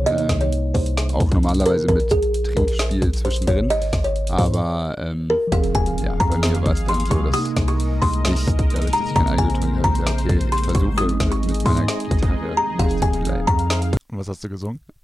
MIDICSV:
0, 0, Header, 1, 7, 480
1, 0, Start_track
1, 0, Key_signature, -4, "minor"
1, 0, Tempo, 454545
1, 70, Time_signature, 4, 2, 24, 8
1, 14754, End_track
2, 0, Start_track
2, 0, Title_t, "Kalimba"
2, 0, Program_c, 0, 108
2, 66, Note_on_c, 0, 75, 124
2, 407, Note_off_c, 0, 75, 0
2, 433, Note_on_c, 0, 73, 71
2, 770, Note_off_c, 0, 73, 0
2, 785, Note_on_c, 0, 72, 73
2, 1705, Note_off_c, 0, 72, 0
2, 1753, Note_on_c, 0, 70, 82
2, 1936, Note_off_c, 0, 70, 0
2, 1990, Note_on_c, 0, 70, 92
2, 2174, Note_off_c, 0, 70, 0
2, 2230, Note_on_c, 0, 68, 93
2, 2681, Note_off_c, 0, 68, 0
2, 2710, Note_on_c, 0, 70, 83
2, 3388, Note_off_c, 0, 70, 0
2, 3429, Note_on_c, 0, 72, 78
2, 3614, Note_off_c, 0, 72, 0
2, 3671, Note_on_c, 0, 73, 76
2, 3854, Note_off_c, 0, 73, 0
2, 3912, Note_on_c, 0, 75, 119
2, 4249, Note_off_c, 0, 75, 0
2, 4270, Note_on_c, 0, 73, 72
2, 4608, Note_off_c, 0, 73, 0
2, 4629, Note_on_c, 0, 72, 76
2, 5547, Note_off_c, 0, 72, 0
2, 5596, Note_on_c, 0, 70, 90
2, 5778, Note_off_c, 0, 70, 0
2, 5833, Note_on_c, 0, 77, 109
2, 6016, Note_off_c, 0, 77, 0
2, 6073, Note_on_c, 0, 80, 85
2, 6523, Note_off_c, 0, 80, 0
2, 6547, Note_on_c, 0, 82, 88
2, 7227, Note_off_c, 0, 82, 0
2, 7274, Note_on_c, 0, 84, 78
2, 7456, Note_off_c, 0, 84, 0
2, 7507, Note_on_c, 0, 85, 87
2, 7692, Note_off_c, 0, 85, 0
2, 7747, Note_on_c, 0, 87, 123
2, 8087, Note_off_c, 0, 87, 0
2, 8112, Note_on_c, 0, 85, 76
2, 8449, Note_off_c, 0, 85, 0
2, 8465, Note_on_c, 0, 84, 79
2, 9386, Note_off_c, 0, 84, 0
2, 9433, Note_on_c, 0, 82, 84
2, 9616, Note_off_c, 0, 82, 0
2, 9671, Note_on_c, 0, 82, 96
2, 9855, Note_off_c, 0, 82, 0
2, 9910, Note_on_c, 0, 80, 95
2, 10362, Note_off_c, 0, 80, 0
2, 10391, Note_on_c, 0, 82, 83
2, 11068, Note_off_c, 0, 82, 0
2, 11110, Note_on_c, 0, 84, 80
2, 11294, Note_off_c, 0, 84, 0
2, 11351, Note_on_c, 0, 85, 74
2, 11534, Note_off_c, 0, 85, 0
2, 11592, Note_on_c, 0, 87, 122
2, 11929, Note_off_c, 0, 87, 0
2, 11950, Note_on_c, 0, 85, 73
2, 12288, Note_off_c, 0, 85, 0
2, 12309, Note_on_c, 0, 84, 74
2, 13227, Note_off_c, 0, 84, 0
2, 13276, Note_on_c, 0, 82, 93
2, 13457, Note_off_c, 0, 82, 0
2, 13512, Note_on_c, 0, 77, 105
2, 13695, Note_off_c, 0, 77, 0
2, 13753, Note_on_c, 0, 80, 82
2, 14203, Note_off_c, 0, 80, 0
2, 14227, Note_on_c, 0, 82, 90
2, 14754, Note_off_c, 0, 82, 0
2, 14754, End_track
3, 0, Start_track
3, 0, Title_t, "Analog synth pad"
3, 0, Program_c, 1, 89
3, 5829, Note_on_c, 1, 56, 83
3, 5829, Note_on_c, 1, 68, 72
3, 5829, Note_on_c, 1, 77, 88
3, 7731, Note_off_c, 1, 68, 0
3, 7731, Note_off_c, 1, 77, 0
3, 7750, Note_on_c, 1, 70, 73
3, 7751, Note_on_c, 1, 75, 90
3, 9651, Note_off_c, 1, 75, 0
3, 9671, Note_on_c, 1, 72, 91
3, 11548, Note_off_c, 1, 56, 0
3, 11552, Note_off_c, 1, 70, 0
3, 11571, Note_off_c, 1, 72, 0
3, 11590, Note_on_c, 1, 63, 81
3, 11590, Note_on_c, 1, 68, 75
3, 11590, Note_on_c, 1, 75, 90
3, 13491, Note_off_c, 1, 75, 0
3, 13510, Note_on_c, 1, 77, 89
3, 14754, Note_off_c, 1, 63, 0
3, 14754, Note_off_c, 1, 68, 0
3, 14754, Note_off_c, 1, 77, 0
3, 14754, End_track
4, 0, Start_track
4, 0, Title_t, "Tine electric piano"
4, 0, Program_c, 2, 4
4, 0, Control_c, 2, 64, 127
4, 16, Note_on_c, 2, 48, 65
4, 68, Note_on_c, 2, 58, 60
4, 85, Control_c, 2, 64, 0
4, 121, Note_on_c, 2, 63, 78
4, 285, Control_c, 2, 64, 127
4, 1924, Note_off_c, 2, 48, 0
4, 1951, Note_off_c, 2, 58, 0
4, 1978, Note_off_c, 2, 63, 0
4, 2003, Control_c, 2, 64, 0
4, 5779, Note_on_c, 2, 53, 77
4, 5832, Note_on_c, 2, 60, 61
4, 5884, Note_on_c, 2, 68, 77
4, 6043, Control_c, 2, 64, 127
4, 7686, Note_off_c, 2, 53, 0
4, 7696, Note_on_c, 2, 48, 67
4, 7713, Note_off_c, 2, 60, 0
4, 7739, Note_off_c, 2, 68, 0
4, 7748, Note_on_c, 2, 58, 63
4, 7764, Control_c, 2, 64, 0
4, 7800, Note_on_c, 2, 63, 79
4, 7960, Control_c, 2, 64, 127
4, 9604, Note_off_c, 2, 48, 0
4, 9619, Note_on_c, 2, 49, 75
4, 9631, Note_off_c, 2, 58, 0
4, 9657, Note_off_c, 2, 63, 0
4, 9671, Note_on_c, 2, 58, 70
4, 9683, Control_c, 2, 64, 0
4, 9724, Note_on_c, 2, 60, 77
4, 9850, Control_c, 2, 64, 127
4, 11526, Note_off_c, 2, 49, 0
4, 11540, Note_on_c, 2, 56, 70
4, 11552, Note_off_c, 2, 58, 0
4, 11579, Note_off_c, 2, 60, 0
4, 11593, Note_on_c, 2, 63, 61
4, 11604, Control_c, 2, 64, 0
4, 11645, Note_on_c, 2, 60, 73
4, 11788, Control_c, 2, 64, 127
4, 13446, Note_off_c, 2, 56, 0
4, 13459, Note_on_c, 2, 53, 77
4, 13473, Note_off_c, 2, 63, 0
4, 13500, Note_off_c, 2, 60, 0
4, 13512, Note_on_c, 2, 60, 62
4, 13526, Control_c, 2, 64, 0
4, 13564, Note_on_c, 2, 68, 80
4, 13728, Control_c, 2, 64, 127
4, 14754, Note_off_c, 2, 53, 0
4, 14754, Note_off_c, 2, 60, 0
4, 14754, Note_off_c, 2, 68, 0
4, 14754, End_track
5, 0, Start_track
5, 0, Title_t, "808-style bass"
5, 0, Program_c, 3, 38
5, 309, Note_on_c, 3, 36, 101
5, 771, Note_off_c, 3, 36, 0
5, 790, Note_on_c, 3, 36, 106
5, 1251, Note_off_c, 3, 36, 0
5, 1270, Note_on_c, 3, 36, 106
5, 1731, Note_off_c, 3, 36, 0
5, 1990, Note_on_c, 3, 34, 114
5, 2221, Note_off_c, 3, 34, 0
5, 2229, Note_on_c, 3, 34, 104
5, 2691, Note_off_c, 3, 34, 0
5, 2710, Note_on_c, 3, 34, 100
5, 3171, Note_off_c, 3, 34, 0
5, 3190, Note_on_c, 3, 34, 107
5, 3651, Note_off_c, 3, 34, 0
5, 3669, Note_on_c, 3, 32, 102
5, 4130, Note_off_c, 3, 32, 0
5, 4149, Note_on_c, 3, 32, 105
5, 4611, Note_off_c, 3, 32, 0
5, 4630, Note_on_c, 3, 44, 106
5, 4861, Note_off_c, 3, 44, 0
5, 5830, Note_on_c, 3, 29, 113
5, 6061, Note_off_c, 3, 29, 0
5, 6070, Note_on_c, 3, 27, 107
5, 6311, Note_on_c, 3, 32, 102
5, 6327, Note_off_c, 3, 27, 0
5, 6431, Note_on_c, 3, 27, 102
5, 6446, Note_off_c, 3, 32, 0
5, 6544, Note_off_c, 3, 27, 0
5, 6550, Note_on_c, 3, 41, 107
5, 7011, Note_off_c, 3, 41, 0
5, 7030, Note_on_c, 3, 32, 105
5, 7491, Note_off_c, 3, 32, 0
5, 7509, Note_on_c, 3, 36, 110
5, 7740, Note_off_c, 3, 36, 0
5, 7989, Note_on_c, 3, 36, 105
5, 8451, Note_off_c, 3, 36, 0
5, 8470, Note_on_c, 3, 36, 106
5, 8931, Note_off_c, 3, 36, 0
5, 8950, Note_on_c, 3, 36, 109
5, 9411, Note_off_c, 3, 36, 0
5, 9671, Note_on_c, 3, 34, 116
5, 9901, Note_off_c, 3, 34, 0
5, 9910, Note_on_c, 3, 34, 107
5, 10371, Note_off_c, 3, 34, 0
5, 10391, Note_on_c, 3, 34, 106
5, 10851, Note_off_c, 3, 34, 0
5, 10870, Note_on_c, 3, 34, 106
5, 11331, Note_off_c, 3, 34, 0
5, 11349, Note_on_c, 3, 32, 105
5, 11811, Note_off_c, 3, 32, 0
5, 11829, Note_on_c, 3, 32, 108
5, 12290, Note_off_c, 3, 32, 0
5, 12310, Note_on_c, 3, 44, 104
5, 12541, Note_off_c, 3, 44, 0
5, 12790, Note_on_c, 3, 32, 111
5, 13020, Note_off_c, 3, 32, 0
5, 13510, Note_on_c, 3, 29, 112
5, 13741, Note_off_c, 3, 29, 0
5, 13749, Note_on_c, 3, 27, 108
5, 13990, Note_on_c, 3, 32, 101
5, 14006, Note_off_c, 3, 27, 0
5, 14110, Note_on_c, 3, 27, 102
5, 14126, Note_off_c, 3, 32, 0
5, 14224, Note_off_c, 3, 27, 0
5, 14230, Note_on_c, 3, 41, 105
5, 14691, Note_off_c, 3, 41, 0
5, 14709, Note_on_c, 3, 32, 110
5, 14754, Note_off_c, 3, 32, 0
5, 14754, End_track
6, 0, Start_track
6, 0, Title_t, "Impact"
6, 0, Program_c, 4, 103
6, 5830, Note_on_c, 4, 60, 86
6, 7750, Note_off_c, 4, 60, 0
6, 14754, End_track
7, 0, Start_track
7, 0, Title_t, "Drums"
7, 70, Note_on_c, 9, 42, 77
7, 176, Note_off_c, 9, 42, 0
7, 190, Note_on_c, 9, 42, 45
7, 296, Note_off_c, 9, 42, 0
7, 309, Note_on_c, 9, 36, 96
7, 309, Note_on_c, 9, 42, 82
7, 310, Note_on_c, 9, 38, 95
7, 414, Note_off_c, 9, 42, 0
7, 415, Note_off_c, 9, 36, 0
7, 416, Note_off_c, 9, 38, 0
7, 429, Note_on_c, 9, 42, 49
7, 535, Note_off_c, 9, 42, 0
7, 554, Note_on_c, 9, 42, 69
7, 660, Note_off_c, 9, 42, 0
7, 790, Note_on_c, 9, 36, 97
7, 791, Note_on_c, 9, 46, 73
7, 896, Note_off_c, 9, 36, 0
7, 897, Note_off_c, 9, 46, 0
7, 910, Note_on_c, 9, 42, 61
7, 1015, Note_off_c, 9, 42, 0
7, 1029, Note_on_c, 9, 38, 115
7, 1032, Note_on_c, 9, 42, 89
7, 1135, Note_off_c, 9, 38, 0
7, 1138, Note_off_c, 9, 42, 0
7, 1153, Note_on_c, 9, 42, 60
7, 1259, Note_off_c, 9, 42, 0
7, 1270, Note_on_c, 9, 36, 100
7, 1271, Note_on_c, 9, 42, 69
7, 1375, Note_off_c, 9, 36, 0
7, 1376, Note_off_c, 9, 42, 0
7, 1390, Note_on_c, 9, 36, 97
7, 1390, Note_on_c, 9, 42, 58
7, 1495, Note_off_c, 9, 42, 0
7, 1496, Note_off_c, 9, 36, 0
7, 1510, Note_on_c, 9, 42, 38
7, 1570, Note_off_c, 9, 42, 0
7, 1570, Note_on_c, 9, 42, 48
7, 1630, Note_off_c, 9, 42, 0
7, 1630, Note_on_c, 9, 42, 60
7, 1690, Note_off_c, 9, 42, 0
7, 1690, Note_on_c, 9, 42, 66
7, 1749, Note_off_c, 9, 42, 0
7, 1749, Note_on_c, 9, 42, 89
7, 1855, Note_off_c, 9, 42, 0
7, 1990, Note_on_c, 9, 36, 108
7, 1991, Note_on_c, 9, 42, 74
7, 2096, Note_off_c, 9, 36, 0
7, 2096, Note_off_c, 9, 42, 0
7, 2110, Note_on_c, 9, 42, 46
7, 2216, Note_off_c, 9, 42, 0
7, 2229, Note_on_c, 9, 36, 91
7, 2229, Note_on_c, 9, 42, 87
7, 2334, Note_off_c, 9, 42, 0
7, 2335, Note_off_c, 9, 36, 0
7, 2349, Note_on_c, 9, 42, 51
7, 2455, Note_off_c, 9, 42, 0
7, 2474, Note_on_c, 9, 42, 69
7, 2580, Note_off_c, 9, 42, 0
7, 2710, Note_on_c, 9, 36, 97
7, 2711, Note_on_c, 9, 42, 67
7, 2816, Note_off_c, 9, 36, 0
7, 2817, Note_off_c, 9, 42, 0
7, 2830, Note_on_c, 9, 42, 63
7, 2935, Note_off_c, 9, 42, 0
7, 2949, Note_on_c, 9, 38, 120
7, 2952, Note_on_c, 9, 42, 91
7, 3055, Note_off_c, 9, 38, 0
7, 3058, Note_off_c, 9, 42, 0
7, 3073, Note_on_c, 9, 42, 57
7, 3179, Note_off_c, 9, 42, 0
7, 3190, Note_on_c, 9, 36, 101
7, 3191, Note_on_c, 9, 42, 72
7, 3295, Note_off_c, 9, 36, 0
7, 3296, Note_off_c, 9, 42, 0
7, 3310, Note_on_c, 9, 42, 60
7, 3415, Note_off_c, 9, 42, 0
7, 3430, Note_on_c, 9, 42, 40
7, 3490, Note_off_c, 9, 42, 0
7, 3490, Note_on_c, 9, 42, 47
7, 3550, Note_off_c, 9, 42, 0
7, 3550, Note_on_c, 9, 42, 57
7, 3610, Note_off_c, 9, 42, 0
7, 3610, Note_on_c, 9, 42, 64
7, 3669, Note_off_c, 9, 42, 0
7, 3669, Note_on_c, 9, 36, 99
7, 3669, Note_on_c, 9, 42, 92
7, 3774, Note_off_c, 9, 42, 0
7, 3775, Note_off_c, 9, 36, 0
7, 3911, Note_on_c, 9, 42, 74
7, 4016, Note_off_c, 9, 42, 0
7, 4030, Note_on_c, 9, 42, 45
7, 4136, Note_off_c, 9, 42, 0
7, 4148, Note_on_c, 9, 42, 83
7, 4149, Note_on_c, 9, 36, 92
7, 4150, Note_on_c, 9, 38, 96
7, 4254, Note_off_c, 9, 42, 0
7, 4255, Note_off_c, 9, 36, 0
7, 4255, Note_off_c, 9, 38, 0
7, 4269, Note_on_c, 9, 42, 51
7, 4375, Note_off_c, 9, 42, 0
7, 4390, Note_on_c, 9, 42, 43
7, 4496, Note_off_c, 9, 42, 0
7, 4510, Note_on_c, 9, 42, 67
7, 4616, Note_off_c, 9, 42, 0
7, 4630, Note_on_c, 9, 36, 95
7, 4630, Note_on_c, 9, 42, 55
7, 4631, Note_on_c, 9, 46, 73
7, 4710, Note_off_c, 9, 42, 0
7, 4710, Note_on_c, 9, 42, 57
7, 4736, Note_off_c, 9, 36, 0
7, 4737, Note_off_c, 9, 46, 0
7, 4790, Note_off_c, 9, 42, 0
7, 4790, Note_on_c, 9, 42, 53
7, 4896, Note_off_c, 9, 42, 0
7, 5830, Note_on_c, 9, 36, 109
7, 5831, Note_on_c, 9, 42, 77
7, 5936, Note_off_c, 9, 36, 0
7, 5936, Note_off_c, 9, 42, 0
7, 5951, Note_on_c, 9, 42, 47
7, 6056, Note_off_c, 9, 42, 0
7, 6069, Note_on_c, 9, 36, 98
7, 6069, Note_on_c, 9, 42, 86
7, 6175, Note_off_c, 9, 36, 0
7, 6175, Note_off_c, 9, 42, 0
7, 6190, Note_on_c, 9, 42, 52
7, 6295, Note_off_c, 9, 42, 0
7, 6315, Note_on_c, 9, 42, 69
7, 6420, Note_off_c, 9, 42, 0
7, 6550, Note_on_c, 9, 36, 96
7, 6552, Note_on_c, 9, 42, 66
7, 6656, Note_off_c, 9, 36, 0
7, 6657, Note_off_c, 9, 42, 0
7, 6670, Note_on_c, 9, 42, 63
7, 6775, Note_off_c, 9, 42, 0
7, 6789, Note_on_c, 9, 38, 116
7, 6792, Note_on_c, 9, 42, 96
7, 6895, Note_off_c, 9, 38, 0
7, 6898, Note_off_c, 9, 42, 0
7, 6913, Note_on_c, 9, 42, 59
7, 7019, Note_off_c, 9, 42, 0
7, 7030, Note_on_c, 9, 36, 99
7, 7031, Note_on_c, 9, 42, 72
7, 7135, Note_off_c, 9, 36, 0
7, 7136, Note_off_c, 9, 42, 0
7, 7150, Note_on_c, 9, 42, 62
7, 7255, Note_off_c, 9, 42, 0
7, 7270, Note_on_c, 9, 42, 64
7, 7330, Note_off_c, 9, 42, 0
7, 7330, Note_on_c, 9, 42, 57
7, 7390, Note_off_c, 9, 42, 0
7, 7390, Note_on_c, 9, 42, 48
7, 7450, Note_off_c, 9, 42, 0
7, 7450, Note_on_c, 9, 42, 41
7, 7509, Note_off_c, 9, 42, 0
7, 7509, Note_on_c, 9, 36, 107
7, 7509, Note_on_c, 9, 42, 94
7, 7615, Note_off_c, 9, 36, 0
7, 7615, Note_off_c, 9, 42, 0
7, 7750, Note_on_c, 9, 42, 79
7, 7856, Note_off_c, 9, 42, 0
7, 7870, Note_on_c, 9, 42, 47
7, 7976, Note_off_c, 9, 42, 0
7, 7989, Note_on_c, 9, 36, 96
7, 7989, Note_on_c, 9, 42, 87
7, 7990, Note_on_c, 9, 38, 96
7, 8094, Note_off_c, 9, 42, 0
7, 8095, Note_off_c, 9, 36, 0
7, 8096, Note_off_c, 9, 38, 0
7, 8109, Note_on_c, 9, 42, 53
7, 8215, Note_off_c, 9, 42, 0
7, 8234, Note_on_c, 9, 42, 72
7, 8340, Note_off_c, 9, 42, 0
7, 8470, Note_on_c, 9, 36, 99
7, 8472, Note_on_c, 9, 46, 72
7, 8576, Note_off_c, 9, 36, 0
7, 8577, Note_off_c, 9, 46, 0
7, 8590, Note_on_c, 9, 42, 62
7, 8696, Note_off_c, 9, 42, 0
7, 8709, Note_on_c, 9, 38, 119
7, 8712, Note_on_c, 9, 42, 96
7, 8815, Note_off_c, 9, 38, 0
7, 8818, Note_off_c, 9, 42, 0
7, 8834, Note_on_c, 9, 42, 59
7, 8939, Note_off_c, 9, 42, 0
7, 8950, Note_on_c, 9, 36, 99
7, 8951, Note_on_c, 9, 42, 73
7, 9056, Note_off_c, 9, 36, 0
7, 9057, Note_off_c, 9, 42, 0
7, 9070, Note_on_c, 9, 42, 62
7, 9071, Note_on_c, 9, 36, 95
7, 9175, Note_off_c, 9, 42, 0
7, 9176, Note_off_c, 9, 36, 0
7, 9190, Note_on_c, 9, 42, 66
7, 9250, Note_off_c, 9, 42, 0
7, 9250, Note_on_c, 9, 42, 55
7, 9310, Note_off_c, 9, 42, 0
7, 9310, Note_on_c, 9, 42, 48
7, 9370, Note_off_c, 9, 42, 0
7, 9370, Note_on_c, 9, 42, 40
7, 9429, Note_off_c, 9, 42, 0
7, 9429, Note_on_c, 9, 42, 93
7, 9535, Note_off_c, 9, 42, 0
7, 9671, Note_on_c, 9, 36, 114
7, 9671, Note_on_c, 9, 42, 79
7, 9776, Note_off_c, 9, 36, 0
7, 9776, Note_off_c, 9, 42, 0
7, 9790, Note_on_c, 9, 42, 46
7, 9896, Note_off_c, 9, 42, 0
7, 9908, Note_on_c, 9, 42, 88
7, 9910, Note_on_c, 9, 36, 94
7, 10014, Note_off_c, 9, 42, 0
7, 10015, Note_off_c, 9, 36, 0
7, 10029, Note_on_c, 9, 42, 50
7, 10135, Note_off_c, 9, 42, 0
7, 10155, Note_on_c, 9, 42, 71
7, 10260, Note_off_c, 9, 42, 0
7, 10390, Note_on_c, 9, 36, 97
7, 10391, Note_on_c, 9, 42, 68
7, 10496, Note_off_c, 9, 36, 0
7, 10497, Note_off_c, 9, 42, 0
7, 10510, Note_on_c, 9, 42, 65
7, 10615, Note_off_c, 9, 42, 0
7, 10629, Note_on_c, 9, 38, 121
7, 10632, Note_on_c, 9, 42, 94
7, 10735, Note_off_c, 9, 38, 0
7, 10738, Note_off_c, 9, 42, 0
7, 10753, Note_on_c, 9, 42, 58
7, 10859, Note_off_c, 9, 42, 0
7, 10870, Note_on_c, 9, 36, 102
7, 10871, Note_on_c, 9, 42, 71
7, 10976, Note_off_c, 9, 36, 0
7, 10977, Note_off_c, 9, 42, 0
7, 10990, Note_on_c, 9, 42, 58
7, 11096, Note_off_c, 9, 42, 0
7, 11110, Note_on_c, 9, 42, 66
7, 11170, Note_off_c, 9, 42, 0
7, 11170, Note_on_c, 9, 42, 56
7, 11230, Note_off_c, 9, 42, 0
7, 11230, Note_on_c, 9, 42, 48
7, 11290, Note_off_c, 9, 42, 0
7, 11290, Note_on_c, 9, 42, 41
7, 11349, Note_off_c, 9, 42, 0
7, 11349, Note_on_c, 9, 36, 108
7, 11349, Note_on_c, 9, 42, 97
7, 11455, Note_off_c, 9, 36, 0
7, 11455, Note_off_c, 9, 42, 0
7, 11591, Note_on_c, 9, 42, 78
7, 11696, Note_off_c, 9, 42, 0
7, 11710, Note_on_c, 9, 42, 46
7, 11816, Note_off_c, 9, 42, 0
7, 11828, Note_on_c, 9, 42, 91
7, 11829, Note_on_c, 9, 36, 90
7, 11830, Note_on_c, 9, 38, 93
7, 11934, Note_off_c, 9, 42, 0
7, 11935, Note_off_c, 9, 36, 0
7, 11935, Note_off_c, 9, 38, 0
7, 11949, Note_on_c, 9, 42, 51
7, 12055, Note_off_c, 9, 42, 0
7, 12070, Note_on_c, 9, 42, 44
7, 12130, Note_off_c, 9, 42, 0
7, 12130, Note_on_c, 9, 42, 53
7, 12190, Note_off_c, 9, 42, 0
7, 12190, Note_on_c, 9, 42, 60
7, 12250, Note_off_c, 9, 42, 0
7, 12250, Note_on_c, 9, 42, 71
7, 12310, Note_on_c, 9, 36, 98
7, 12311, Note_on_c, 9, 46, 73
7, 12356, Note_off_c, 9, 42, 0
7, 12416, Note_off_c, 9, 36, 0
7, 12417, Note_off_c, 9, 46, 0
7, 12430, Note_on_c, 9, 42, 63
7, 12535, Note_off_c, 9, 42, 0
7, 12549, Note_on_c, 9, 38, 116
7, 12552, Note_on_c, 9, 42, 95
7, 12655, Note_off_c, 9, 38, 0
7, 12658, Note_off_c, 9, 42, 0
7, 12673, Note_on_c, 9, 42, 57
7, 12779, Note_off_c, 9, 42, 0
7, 12790, Note_on_c, 9, 36, 103
7, 12791, Note_on_c, 9, 42, 72
7, 12895, Note_off_c, 9, 36, 0
7, 12897, Note_off_c, 9, 42, 0
7, 12910, Note_on_c, 9, 36, 94
7, 12910, Note_on_c, 9, 42, 59
7, 13015, Note_off_c, 9, 42, 0
7, 13016, Note_off_c, 9, 36, 0
7, 13510, Note_on_c, 9, 36, 113
7, 13510, Note_on_c, 9, 42, 80
7, 13616, Note_off_c, 9, 36, 0
7, 13616, Note_off_c, 9, 42, 0
7, 13630, Note_on_c, 9, 42, 46
7, 13736, Note_off_c, 9, 42, 0
7, 13749, Note_on_c, 9, 36, 94
7, 13749, Note_on_c, 9, 42, 88
7, 13854, Note_off_c, 9, 42, 0
7, 13855, Note_off_c, 9, 36, 0
7, 13869, Note_on_c, 9, 42, 51
7, 13975, Note_off_c, 9, 42, 0
7, 13994, Note_on_c, 9, 42, 71
7, 14100, Note_off_c, 9, 42, 0
7, 14230, Note_on_c, 9, 36, 103
7, 14231, Note_on_c, 9, 42, 67
7, 14336, Note_off_c, 9, 36, 0
7, 14337, Note_off_c, 9, 42, 0
7, 14349, Note_on_c, 9, 42, 65
7, 14455, Note_off_c, 9, 42, 0
7, 14469, Note_on_c, 9, 38, 120
7, 14472, Note_on_c, 9, 42, 96
7, 14575, Note_off_c, 9, 38, 0
7, 14578, Note_off_c, 9, 42, 0
7, 14593, Note_on_c, 9, 42, 58
7, 14699, Note_off_c, 9, 42, 0
7, 14710, Note_on_c, 9, 36, 106
7, 14711, Note_on_c, 9, 42, 73
7, 14754, Note_off_c, 9, 36, 0
7, 14754, Note_off_c, 9, 42, 0
7, 14754, End_track
0, 0, End_of_file